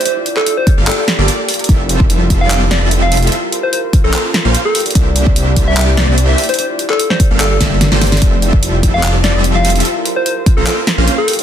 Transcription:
<<
  \new Staff \with { instrumentName = "Soft synth lead" } { \time 4/4 \key f \major \tempo 4 = 147 c''16 r8 a'8 c''8 r16 a'16 a'16 r4. | r4. r16 f''8 r16 d''16 d''16 r16 f''8 r16 | r8. c''16 c''16 r8 a'16 a'16 r4 a'16 r8 | r4. r16 e''8 r16 d''16 d''16 r16 e''16 r16 c''16 |
c''16 r8 a'8 c''8 r16 a'16 a'16 r4. | r4. r16 f''8 r16 d''16 d''16 r16 f''8 r16 | r8. c''16 c''16 r8 a'16 a'16 r4 a'16 r8 | }
  \new Staff \with { instrumentName = "Harp" } { \time 4/4 \key f \major d'16 f'16 g'16 d'16 f'16 g'16 d'16 f'16 g'16 d'16 f'16 bes'16 g'16 a'16 a'16 bes'16 | e'16 f'16 g'16 e'16 f'16 g'16 e'16 f'16 g'16 e'16 f'16 g'16 e'16 f'16 g'16 e'16 | f'16 bes'16 c''16 f'16 bes'16 c''16 f'16 bes'16 c''16 f'16 bes'16 c''16 f'16 bes'16 g'16 d'16 | d'16 e'16 g'16 r16 e'16 g'16 d'16 e'16 g'16 d'16 e'16 g'16 d'16 e'16 g'16 d'16 |
d'16 f'16 g'16 d'16 f'16 g'16 d'16 f'16 g'16 d'16 bes'16 g'16 bes'16 d''16 d'16 g'16 | e'16 f'16 g'16 r16 f'16 g'16 e'16 f'16 g'16 e'16 f'16 g'16 e'16 f'16 g'16 e'16 | f'16 bes'16 c''16 f'16 bes'16 c''16 f'16 bes'16 c''16 f'16 bes'16 c''16 f'16 bes'16 g'16 d'16 | }
  \new Staff \with { instrumentName = "Supersaw synth" } { \time 4/4 \key f \major r4. r16 <bes f' g' a' f''>16 r8. <bes f' g' a' d''>16 r4 | <g c' f' a' e''>4.~ <g c' f' a' e''>16 <g c' f' a' d''>4 <g c' f' a' e''>4~ <g c' f' a' e''>16 | r4. r16 <bes des' f' c'' bes''>16 r8. <bes des' f' c'' f''>16 r4 | <bes d' g' c'' e''>4.~ <bes d' g' c'' e''>16 <bes d' g' c'' d''>4 <bes d' g' c'' e''>8. r8 |
r4. r16 <bes f' g' a' f''>16 r8 <bes f' g' a' e''>16 r8 <bes f' g' a' c''>16 r8 | <g c' f' a' e''>4.~ <g c' f' a' e''>16 <g c' f' a' d''>4 <g c' f' a' e''>4~ <g c' f' a' e''>16 | r4. r16 <bes des' f' c'' bes''>16 r8. <bes des' f' c'' f''>16 r4 | }
  \new Staff \with { instrumentName = "Detuned saw bass" } { \clef bass \time 4/4 \key f \major r4. r16 g,,16 r8. g,,16 r4 | f,,4.~ f,,16 f,,4 f,,4~ f,,16 | r4. r16 bes,,16 r8. bes,,16 r4 | c,4.~ c,16 c,4 c,8. r8 |
r4. r16 g,,8. g,,8. g,,8. | f,,4.~ f,,16 f,,4 f,,4~ f,,16 | r4. r16 bes,,16 r8. bes,,16 r4 | }
  \new DrumStaff \with { instrumentName = "Drums" } \drummode { \time 4/4 hh8 hh16 hc16 hh8 <hh bd>8 <hc hh>8 <hh sn>8 hh8 hho32 hh32 hh32 hh32 | <hh bd>8 hh16 bd16 hh8 <hh bd>8 <hc hh>8 <hh sn>8 hh8 hho32 hh32 hh32 hh32 | hh8 hh8 hh8 <hh bd>8 <hc hh>8 <hh sn>8 hh8 hho32 hh32 hh32 hh32 | <hh bd>8 hh16 bd16 hh8 <hh bd>8 <hc hh>8 <hh sn>8 hh8 hho32 hh32 hh32 hh32 |
hh8 hh16 hc16 hh16 sn16 <hh bd>8 <hc hh>8 <hh bd sn>8 <hh sn>16 sn16 <hho sn>32 hh32 <hh sn>32 hh32 | <hh bd>8 hh16 bd16 hh8 <hh bd>8 <hc hh>8 <hh sn>8 hh8 hho32 hh32 hh32 hh32 | hh8 hh8 hh8 <hh bd>8 <hc hh>8 <hh sn>8 hh8 hho32 hh32 hh16 | }
>>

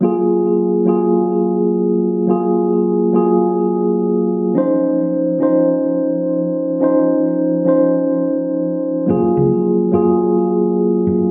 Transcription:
<<
  \new Staff \with { instrumentName = "Tine electric piano" } { \time 4/4 \key ges \lydian \tempo 4 = 106 <ges bes f' aes'>4. <ges bes f' aes'>2~ <ges bes f' aes'>8 | <ges bes f' aes'>4. <ges bes f' aes'>2~ <ges bes f' aes'>8 | <f des' ees' c''>4. <f des' ees' c''>2~ <f des' ees' c''>8 | <f des' ees' c''>4. <f des' ees' c''>2~ <f des' ees' c''>8 |
<ges bes f' aes'>4. <ges bes f' aes'>2~ <ges bes f' aes'>8 | }
  \new Staff \with { instrumentName = "Fingered electric bass" } { \clef bass \time 4/4 \key ges \lydian r1 | r1 | r1 | r1 |
ges,,8 des,8 r8 ges,8 r4. ges,8 | }
>>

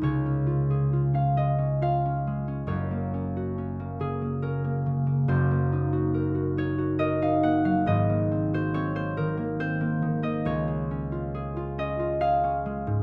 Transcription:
\new Staff \with { instrumentName = "Harp" } { \time 3/4 \key des \major \tempo 4 = 69 << { des''4~ des''16 f''16 ees''8 f''4 | des''4. aes'8 bes'4 | c''4. des''8 ees''16 f''16 ges''16 f''16 | ees''8. c''16 des''16 c''16 bes'8 c''8. ees''16 |
des''4. ees''8 f''4 | } \\ { <des, des aes aes'>16 des'16 f'16 aes'16 f'16 des'16 aes16 des'16 f'16 des'16 aes16 des'16 | <ges,, ges,>16 bes16 des'16 ges'16 des'16 bes16 des16 bes16 des'16 bes16 des16 bes16 | <ges,, ges,>16 bes16 ees'16 ges'16 bes'16 ges'16 ees'16 ges'16 bes'16 ees'16 bes16 ges16 | <aes,, aes,>16 bes16 c'16 ges'16 c'16 bes16 ees16 bes16 c'16 bes16 ees16 bes16 |
des,16 aes16 des'16 f'16 aes'16 f'16 des'16 f'16 aes'16 des'16 aes16 aes,16 | } >> }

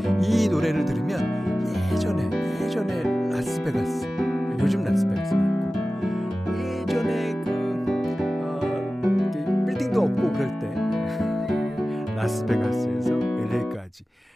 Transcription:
\new Staff \with { instrumentName = "Nylon-string guitar" } { \time 4/4 \key e \minor \tempo 4 = 105 << { <fis b d'>16 r16 <fis b d'>8. <fis b d'>8. <fis a dis'>8 <fis a dis'>8 r16 <fis a dis'>8. | <b d' g'>8 <b d' g'>8. <b d' g'>8. <b c' g'>16 r16 <b c' g'>8 r16 <b c' g'>8. | <g c' e'>16 r16 <g c' e'>8 r16 <g c' e'>8. <fis a e'>8 <fis a e'>8 r16 <fis a e'>8. | <b d' g'>16 <b d' g'>8. <b d' g'>8. <b d' g'>8 <b d' g'>8. <b d' g'>8 r16 <g b fis'>16~ |
<g b fis'>16 r16 <g b fis'>8 r16 <g b fis'>8 <a cis' e'>4 <a cis' e'>8. <a cis' e'>8 | <a d' fis'>16 r16 <a d' fis'>8 r16 <a d' fis'>8 <b dis' fis'>4 <b dis' fis'>8. <b dis' fis'>8 | } \\ { g,4 d4 b,4 fis,4 | e4 b,4 e4 e4 | a,4 e4 b,4 fis,4 | e4 b,4 e4 b,4 |
e4 b,4 e4 e4 | d4 a,4 b,4 fis4 | } >> }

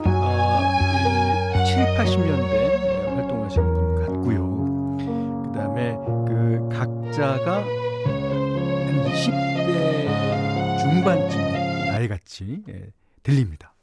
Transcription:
<<
  \new Staff \with { instrumentName = "Violin section" } { \time 4/4 \key ges \major \tempo 4 = 60 aes''4. ges''16 ees''16 des''4. r8 | r2. bes'16 des''16 ces''8 | \key des \major des''16 c''16 des''8 ees''16 f''16 ees''8 ees''16 f''16 ges''8 des''16 ees''16 f''8 | }
  \new Staff \with { instrumentName = "Grand piano" } { \clef bass \time 4/4 \key ges \major ges8 des'8 bes'4 ges4 des'8 bes'8 | ges,8 des8 bes8 des'8 bes,2 | \key des \major des,16 des16 f16 des16 f16 des16 f16 des16 aes,16 des16 f16 des16 f16 des16 f16 des16 | }
  \new Staff \with { instrumentName = "Fretless electric bass" } { \clef bass \time 4/4 \key ges \major ges,8. ges,8. ges,4 des,4 fes,8 | r1 | \key des \major r1 | }
>>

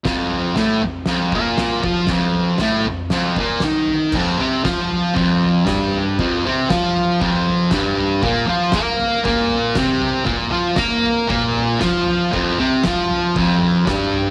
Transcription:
<<
  \new Staff \with { instrumentName = "Distorted electric guitar" } { \clef bass \time 4/4 \key f \major \tempo 4 = 117 <f, f>4 <a, a>8 f,8 <f, f>8 <bes, bes>4 <f f'>8 | <f, f>4 <a, a>8 f,8 <f, f>8 <bes, bes>8 <ees ees'>4 | <f, f>8 <c c'>8 <f f'>4 <f, f>4 <g, g>4 | <f, f>8 <c c'>8 <f f'>4 <f, f>4 <g, g>4 |
<bes, bes>8 <f f'>8 <bes bes'>4 <bes, bes>4 <c c'>4 | <bes, bes>8 <f f'>8 <bes bes'>4 <bes, bes>4 <f f'>4 | <f, f>8 <c c'>8 <f f'>4 <f, f>4 <g, g>4 | }
  \new DrumStaff \with { instrumentName = "Drums" } \drummode { \time 4/4 <bd sn tomfh>8 tomfh8 <sn tomfh>8 tomfh8 <sn tomfh>8 <bd tomfh>8 <sn tomfh>8 <bd tomfh>8 | <bd sn tomfh>8 tomfh8 <sn tomfh>8 tomfh8 <sn tomfh>8 <bd tomfh>8 <sn tomfh>8 tomfh8 | <cymc bd tomfh>8 tomfh8 <bd sn tomfh>8 tomfh8 <bd tomfh>8 tomfh8 <bd sn tomfh>8 tomfh8 | <bd tomfh>8 tomfh8 <bd sn tomfh>8 tomfh8 <bd tomfh>8 tomfh8 <bd sn tomfh>8 tomfh8 |
<bd tomfh>8 tomfh8 <bd sn tomfh>8 tomfh8 <bd tomfh>8 tomfh8 <bd sn tomfh>8 tomfh8 | <bd tomfh>8 tomfh8 <bd sn tomfh>8 tomfh8 <bd tomfh>8 tomfh8 <bd sn tomfh>8 tomfh8 | <bd tomfh>8 tomfh8 <bd sn tomfh>8 tomfh8 <bd tomfh>8 tomfh8 <bd sn tomfh>8 tomfh8 | }
>>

